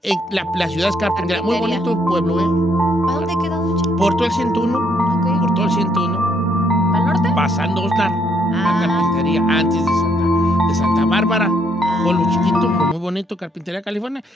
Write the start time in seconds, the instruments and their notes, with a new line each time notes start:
0.11 ambient pad F2 F3 E4 A4, synth bell A5
0.85 synth bell C6
1.09 synth bell A5
2.07 synth bell C6
2.79 synth bell A5
3.04 synth bell C6
4.01 ambient pad G2 F3 A3 A#3, synth bell A#5
4.75 synth bell D6
5.00 synth bell A#5
5.96 synth bell D6
6.70 synth bell A#5
6.94 synth bell A5
7.91 ambient pad F2 F3 A3 E4, synth bell A5
8.65 synth bell C6
8.90 synth bell A5
9.87 synth bell C6
10.60 synth bell A5
10.84 synth bell C6
11.82 ambient pad G2 A#3, synth bell A#5, swell
12.55 synth bell D6
12.80 synth bell A#5